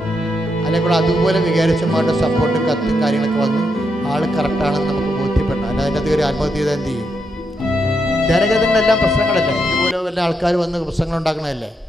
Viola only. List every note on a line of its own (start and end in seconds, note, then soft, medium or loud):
0.01 0.48 E4 medium
0.46 1.89 A4 medium
1.88 2.37 G4 medium
2.35 2.83 F4 medium
2.82 3.31 E4 soft
3.29 3.76 F4 soft
3.77 7.09 G4 medium
7.60 8.55 E5 medium
8.53 9.48 C5 medium
9.49 9.91 E5 medium